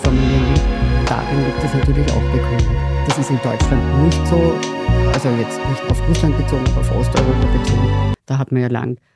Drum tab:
CC |x---------------|----------------|
HH |x-x-x---x-x-x-x-|x-x-x---x-x-x-x-|
CP |----x-------x---|----x-------x---|
BD |o-o----o--o---o-|-------o--o--o--|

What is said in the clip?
formulieren will. Darin liegt das natürlich auch begründet. Das ist in Deutschland nicht so, also jetzt nicht auf Russland bezogen, aber auf Osteuropa bezogen. Da hat man ja lang